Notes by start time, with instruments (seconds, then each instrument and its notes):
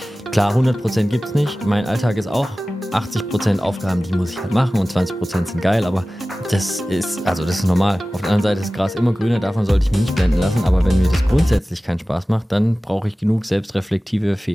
Already playing: analog synth pad G#3 D#4 C5
0.01 analog synth pad G4, synth pluck A#4, shaker
0.15 shaker
0.26 synth pluck F4, open hi-hat
0.40 open hi-hat, shaker
0.50 synth pluck G4, finger snap, clap, shaker
0.64 synth pluck A#3, shaker
0.74 synth pluck F4, open hi-hat
0.88 synth pluck G3, shaker
0.99 shaker
1.13 synth pluck A#4, shaker
1.22 synth pluck F4, open hi-hat
1.37 shaker
1.46 synth pluck G4, finger snap, clap, shaker
1.60 synth pluck A#3, shaker
1.71 synth pluck A#4, open hi-hat
1.85 shaker
1.95 analog synth pad A#3, synth pluck C4, shaker
2.10 shaker
2.19 open hi-hat
2.34 synth pluck C4, shaker
2.43 finger snap, clap, shaker
2.57 synth pluck G4, shaker
2.68 synth pluck G3, open hi-hat
2.82 synth pluck G4, shaker
2.92 synth pluck C4, shaker
3.06 shaker
3.16 synth pluck F4, open hi-hat
3.31 synth pluck C4, shaker
3.40 synth pluck C4, finger snap, clap, shaker
3.55 shaker
3.64 synth pluck G3, open hi-hat
3.80 shaker
3.89 analog synth pad F4, synth pluck A#4, shaker
4.04 shaker
4.13 synth pluck F4, open hi-hat
4.27 open hi-hat, shaker
4.37 synth pluck G4, finger snap, clap, shaker
4.51 synth pluck A#3, shaker
4.61 synth pluck F4, open hi-hat
4.75 synth pluck G3, shaker
4.86 shaker
5.00 synth pluck A#4, shaker
5.09 synth pluck F4, open hi-hat
5.24 shaker
5.34 synth pluck G4, finger snap, clap, shaker
5.48 synth pluck A#3, shaker
5.58 synth pluck A#4, open hi-hat
5.72 shaker
5.82 analog synth pad G#3 D#4 F4 C5, synth pluck C4, shaker
5.96 shaker
6.06 open hi-hat
6.20 synth pluck C4, shaker
6.30 finger snap, clap, shaker
6.44 synth pluck G4, shaker
6.55 synth pluck G3, open hi-hat
6.69 synth pluck G4, shaker
6.79 synth pluck C4, shaker
6.92 shaker
7.03 synth pluck F4, open hi-hat
7.17 synth pluck C4, shaker
7.27 synth pluck C4, finger snap, clap, shaker
7.41 shaker
7.52 synth pluck G3, open hi-hat
7.65 shaker
7.76 synth pluck A#4, shaker
7.89 shaker
8.00 synth pluck F4, open hi-hat
8.14 open hi-hat, shaker
8.24 synth pluck G4, finger snap, clap, shaker
8.39 synth pluck A#3, shaker
8.48 synth pluck F4, open hi-hat
8.63 synth pluck G3, shaker
8.87 synth pluck A#4
8.97 synth pluck F4
9.21 synth pluck G4
9.35 synth pluck A#3
9.45 synth pluck A#4
9.69 analog synth bass C2, analog synth pad A#3 D#4 G4 C5, synth pluck C4, kick, low bongo, high conga, shaker
9.84 shaker
9.94 open hi-hat, low bongo
10.08 synth pluck C4, high conga, shaker
10.18 synth pluck G4, finger snap, kick, clap, high bongo, shaker
10.32 synth pluck C5, low bongo, shaker
10.42 open hi-hat, high conga
10.56 low bongo, shaker
10.66 analog synth bass C2, synth pluck F4, kick, shaker
10.80 synth pluck A#3, shaker
10.90 synth pluck G4, mid tom, open hi-hat, low bongo
11.04 synth pluck A#4, mid tom, shaker
11.14 synth pluck C4, finger snap, kick, clap, low bongo, shaker
11.28 high bongo, shaker
11.38 synth pluck G3, open hi-hat, high conga, low conga
11.52 synth pluck C4, low bongo, shaker